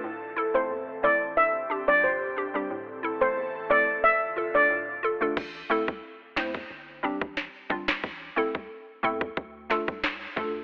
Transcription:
Already playing: A4
0.04 A2 E3 C4
0.36 E4 A4
0.54 A3 C4 E4 A4 C5
0.70 E2
1.03 A3 C4 E4 A4 D5
1.37 G2 D3 G4 E5
1.70 D4 G4
1.87 G3 C4 D4 F4 D5
2.04 D2 C5
2.36 D4 G4
2.54 G3 C4 D4 G4
2.70 A2 E3 A4
3.03 E4 A4
3.21 A3 C4 E4 A4 C5
3.37 E2
3.70 A3 C4 E4 A4 D5
4.04 D2 D3 F4 E5
4.36 F4 A4
4.54 A3 D4 F4 A4 D5
4.70 A2
5.03 F4 A4
5.21 A3 D4 F4 A4
5.37 A1, kick, crash
5.70 A3 C4 E4 A4
5.88 C2, kick
6.36 E2 A3 C4 E4 C5, snare, clap
6.55 kick
6.70 G1
7.03 G3 C4 D4 G4
7.21 A1, kick
7.37 snare
7.70 G1 G3 C4 D4 F4, kick
7.88 snare, clap
8.04 A1, kick
8.36 A3 C4 E4 A4
8.55 C2, kick
9.03 E2 A3 C4 E4 A4
9.21 kick
9.37 D2, kick
9.70 A3 D4 F4 A4, snare
9.88 C2, kick
10.04 snare, clap
10.36 D2 A3 D4 F4 A4, kick

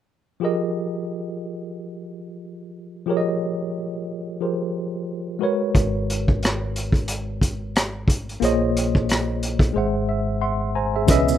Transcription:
0.40 F3 F4 G4 G#4 A#4
0.45 D#5
3.06 F3 F4 G4 G#4 A#4
3.10 C#5
3.17 D#5
4.40 F3 F4 G4 G#4 A#4 C5
5.39 G#3 F#4 A#4 B4
5.44 C#5
5.75 G#1, kick, closed hi-hat
6.10 closed hi-hat
6.28 kick
6.43 cross-stick, closed hi-hat
6.76 closed hi-hat
6.92 kick, closed hi-hat
7.08 closed hi-hat
7.41 kick, closed hi-hat
7.76 cross-stick, closed hi-hat
8.08 kick, closed hi-hat
8.29 closed hi-hat
8.40 A#1 A#3 F4 G#4 C5 C#5, closed hi-hat
8.45 D#5
8.77 closed hi-hat
8.95 kick
9.09 cross-stick, closed hi-hat
9.43 closed hi-hat
9.59 kick, closed hi-hat
9.73 G#1 G#3 G#4 C5 E5
9.78 F#5
10.09 E5
10.41 E5 F#5 C6
10.75 C5 G#5 A#5
10.96 G#4 E5
11.06 C#2 B2 C#3 E3 B3 C#4 E4 B4 D#5, kick, closed hi-hat, maracas
11.11 E5
11.28 maracas

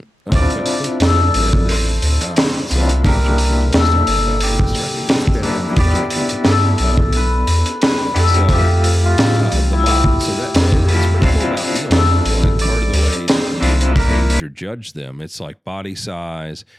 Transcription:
0.29 D2 C4 D4 E4, kick, open hi-hat
0.34 F4 D5
0.50 closed hi-hat
0.66 open hi-hat
0.84 closed hi-hat
1.00 F2 A4, snare, open hi-hat
1.34 A1, open hi-hat
1.53 kick
1.69 C5, open hi-hat
2.02 D2, open hi-hat
2.21 closed hi-hat
2.36 C5, snare, open hi-hat
2.70 C2 C4 D4 E4 F4, open hi-hat
2.89 closed hi-hat
3.03 A#3 D4 E4 A#4, kick, open hi-hat
3.08 G4
3.38 open hi-hat
3.72 E2 A4, snare, open hi-hat
4.07 G1, open hi-hat
4.41 G4, open hi-hat
4.60 kick
4.75 open hi-hat
5.09 snare, open hi-hat
5.27 kick
5.42 A#3 D4 E4 A4, open hi-hat
5.76 E2 B3 D4 E4 D5, kick, open hi-hat
5.80 G4
5.95 closed hi-hat
6.10 open hi-hat
6.29 closed hi-hat
6.45 G2 A4, snare, open hi-hat
6.78 B1, open hi-hat
6.97 kick
7.12 B4, open hi-hat
7.47 E2, open hi-hat
7.66 closed hi-hat
7.82 B4, snare, open hi-hat
8.14 F2 B3 D4 E4 G4, open hi-hat
8.19 A4
8.34 closed hi-hat
8.47 A3 F4 E5, kick, open hi-hat
8.52 G4
8.84 open hi-hat
9.05 F4
9.17 A2, snare, open hi-hat
9.52 C2, open hi-hat
9.73 E4
9.86 G4, open hi-hat
10.04 kick
10.21 open hi-hat
10.54 F2, snare, open hi-hat
10.72 kick
10.87 A3 E4 F4 G4, open hi-hat
11.21 D2 C4 D4 E4, kick, open hi-hat
11.25 F4
11.40 closed hi-hat
11.57 open hi-hat
11.76 closed hi-hat
11.90 F2 A4, snare, open hi-hat
12.25 A1, open hi-hat
12.43 kick
12.59 D5, open hi-hat
12.92 D2, open hi-hat
13.13 closed hi-hat
13.28 C5, snare, open hi-hat
13.60 C2 C4 D4 E4 F4, open hi-hat
13.81 closed hi-hat
13.93 A#3 D4 E4, kick, open hi-hat
13.98 A#4
14.30 open hi-hat

